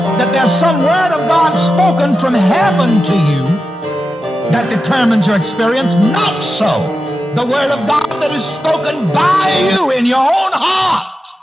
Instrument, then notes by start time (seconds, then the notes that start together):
harpsichord
0.04 G3 D#4 A#4
0.26 C5
0.41 F3 D5
0.79 D#3 D#5
1.16 D3 F5
1.35 D#3
1.53 F3 F4 D5
2.13 D#5
2.31 A3 D5
2.49 G3
2.67 F3
2.86 D#3 A4
3.06 D#3 G4
3.26 A4
3.46 A#4
3.83 D3 C5
4.22 C3 D5
4.43 A#2
4.60 C3 C5
4.99 D3
5.21 A#4
5.40 D#3 A4
5.80 F3
6.01 D#3 G4
6.21 D3 D4 F#4
6.43 C3
6.63 D3
6.86 D#3
7.06 D3
7.47 C3
7.67 A#2
7.87 A2
8.08 C3
8.27 D3
8.47 D#3
8.67 D3
8.86 C3
9.09 D3
9.30 D#3
9.43 G2 D3
9.48 D4 G4
9.52 A#3
9.72 C4 A4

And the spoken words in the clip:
that there's some word of God spoken from heaven to you that determines your experience? Not so. The word of God that is spoken by you in your own heart